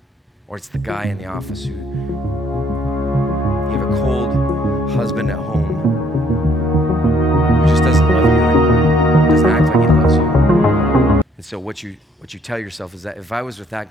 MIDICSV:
0, 0, Header, 1, 4, 480
1, 0, Start_track
1, 0, Key_signature, -5, "major"
1, 0, Tempo, 600000
1, 475, Time_signature, 4, 2, 24, 8
1, 8974, End_track
2, 0, Start_track
2, 0, Title_t, "Analog synth pad"
2, 0, Program_c, 0, 89
2, 475, Note_on_c, 0, 49, 67
2, 847, Note_on_c, 0, 56, 84
2, 972, Note_on_c, 0, 65, 87
2, 1459, Note_on_c, 0, 73, 79
2, 1837, Note_on_c, 0, 80, 67
2, 4313, Note_on_c, 0, 51, 88
2, 4315, Note_off_c, 0, 49, 0
2, 4315, Note_off_c, 0, 56, 0
2, 4316, Note_off_c, 0, 65, 0
2, 4676, Note_on_c, 0, 58, 78
2, 4963, Note_on_c, 0, 66, 82
2, 5103, Note_on_c, 0, 75, 66
2, 5291, Note_on_c, 0, 82, 83
2, 5850, Note_off_c, 0, 80, 0
2, 5852, Note_off_c, 0, 73, 0
2, 8154, Note_off_c, 0, 51, 0
2, 8154, Note_off_c, 0, 66, 0
2, 8156, Note_on_c, 0, 49, 71
2, 8225, Note_on_c, 0, 56, 74
2, 8547, Note_on_c, 0, 65, 68
2, 8578, Note_on_c, 0, 73, 80
2, 8974, Note_off_c, 0, 49, 0
2, 8974, Note_off_c, 0, 56, 0
2, 8974, Note_off_c, 0, 58, 0
2, 8974, Note_off_c, 0, 65, 0
2, 8974, Note_off_c, 0, 73, 0
2, 8974, Note_off_c, 0, 75, 0
2, 8974, Note_off_c, 0, 82, 0
2, 8974, End_track
3, 0, Start_track
3, 0, Title_t, "Synth arpeggio sound"
3, 0, Program_c, 1, 84
3, 594, Note_on_c, 1, 37, 92
3, 665, Note_off_c, 1, 37, 0
3, 714, Note_on_c, 1, 53, 73
3, 785, Note_off_c, 1, 53, 0
3, 834, Note_on_c, 1, 44, 94
3, 905, Note_off_c, 1, 44, 0
3, 1074, Note_on_c, 1, 48, 73
3, 1117, Note_off_c, 1, 48, 0
3, 1194, Note_on_c, 1, 44, 70
3, 1237, Note_off_c, 1, 44, 0
3, 1314, Note_on_c, 1, 37, 70
3, 1357, Note_off_c, 1, 37, 0
3, 1553, Note_on_c, 1, 37, 88
3, 1625, Note_off_c, 1, 37, 0
3, 1674, Note_on_c, 1, 53, 72
3, 1745, Note_off_c, 1, 53, 0
3, 1795, Note_on_c, 1, 44, 84
3, 1866, Note_off_c, 1, 44, 0
3, 2036, Note_on_c, 1, 48, 64
3, 2078, Note_off_c, 1, 48, 0
3, 2156, Note_on_c, 1, 44, 69
3, 2198, Note_off_c, 1, 44, 0
3, 2275, Note_on_c, 1, 37, 67
3, 2317, Note_off_c, 1, 37, 0
3, 2513, Note_on_c, 1, 37, 97
3, 2585, Note_off_c, 1, 37, 0
3, 2634, Note_on_c, 1, 53, 71
3, 2705, Note_off_c, 1, 53, 0
3, 2756, Note_on_c, 1, 44, 93
3, 2826, Note_off_c, 1, 44, 0
3, 2998, Note_on_c, 1, 48, 72
3, 3039, Note_off_c, 1, 48, 0
3, 3115, Note_on_c, 1, 44, 71
3, 3157, Note_off_c, 1, 44, 0
3, 3234, Note_on_c, 1, 37, 71
3, 3277, Note_off_c, 1, 37, 0
3, 3472, Note_on_c, 1, 37, 95
3, 3544, Note_off_c, 1, 37, 0
3, 3593, Note_on_c, 1, 53, 67
3, 3665, Note_off_c, 1, 53, 0
3, 3715, Note_on_c, 1, 44, 89
3, 3786, Note_off_c, 1, 44, 0
3, 3956, Note_on_c, 1, 48, 65
3, 3998, Note_off_c, 1, 48, 0
3, 4076, Note_on_c, 1, 44, 72
3, 4118, Note_off_c, 1, 44, 0
3, 4196, Note_on_c, 1, 37, 68
3, 4238, Note_off_c, 1, 37, 0
3, 4437, Note_on_c, 1, 39, 93
3, 4506, Note_off_c, 1, 39, 0
3, 4556, Note_on_c, 1, 54, 75
3, 4626, Note_off_c, 1, 54, 0
3, 4677, Note_on_c, 1, 46, 94
3, 4747, Note_off_c, 1, 46, 0
3, 4915, Note_on_c, 1, 49, 69
3, 4957, Note_off_c, 1, 49, 0
3, 5037, Note_on_c, 1, 46, 73
3, 5079, Note_off_c, 1, 46, 0
3, 5155, Note_on_c, 1, 39, 71
3, 5198, Note_off_c, 1, 39, 0
3, 5395, Note_on_c, 1, 39, 89
3, 5466, Note_off_c, 1, 39, 0
3, 5516, Note_on_c, 1, 54, 73
3, 5586, Note_off_c, 1, 54, 0
3, 5634, Note_on_c, 1, 46, 91
3, 5705, Note_off_c, 1, 46, 0
3, 5874, Note_on_c, 1, 49, 70
3, 5917, Note_off_c, 1, 49, 0
3, 5993, Note_on_c, 1, 46, 70
3, 6036, Note_off_c, 1, 46, 0
3, 6114, Note_on_c, 1, 39, 67
3, 6157, Note_off_c, 1, 39, 0
3, 6352, Note_on_c, 1, 39, 94
3, 6424, Note_off_c, 1, 39, 0
3, 6475, Note_on_c, 1, 54, 75
3, 6546, Note_off_c, 1, 54, 0
3, 6592, Note_on_c, 1, 46, 99
3, 6664, Note_off_c, 1, 46, 0
3, 6836, Note_on_c, 1, 49, 72
3, 6878, Note_off_c, 1, 49, 0
3, 6957, Note_on_c, 1, 46, 72
3, 6998, Note_off_c, 1, 46, 0
3, 7076, Note_on_c, 1, 39, 74
3, 7118, Note_off_c, 1, 39, 0
3, 7318, Note_on_c, 1, 39, 91
3, 7387, Note_off_c, 1, 39, 0
3, 7435, Note_on_c, 1, 51, 72
3, 7506, Note_off_c, 1, 51, 0
3, 7556, Note_on_c, 1, 54, 70
3, 7662, Note_off_c, 1, 54, 0
3, 7675, Note_on_c, 1, 39, 75
3, 7746, Note_off_c, 1, 39, 0
3, 7796, Note_on_c, 1, 46, 91
3, 7866, Note_off_c, 1, 46, 0
3, 7914, Note_on_c, 1, 39, 94
3, 7957, Note_off_c, 1, 39, 0
3, 8035, Note_on_c, 1, 39, 88
3, 8141, Note_off_c, 1, 39, 0
3, 8275, Note_on_c, 1, 37, 97
3, 8346, Note_off_c, 1, 37, 0
3, 8395, Note_on_c, 1, 53, 73
3, 8466, Note_off_c, 1, 53, 0
3, 8513, Note_on_c, 1, 44, 96
3, 8585, Note_off_c, 1, 44, 0
3, 8757, Note_on_c, 1, 48, 70
3, 8798, Note_off_c, 1, 48, 0
3, 8876, Note_on_c, 1, 44, 66
3, 8918, Note_off_c, 1, 44, 0
3, 8974, End_track
4, 0, Start_track
4, 0, Title_t, "Analog synth bass"
4, 0, Program_c, 2, 38
4, 475, Note_on_c, 2, 37, 82
4, 4291, Note_off_c, 2, 37, 0
4, 4315, Note_on_c, 2, 39, 86
4, 8131, Note_off_c, 2, 39, 0
4, 8156, Note_on_c, 2, 37, 80
4, 8974, Note_off_c, 2, 37, 0
4, 8974, End_track
0, 0, End_of_file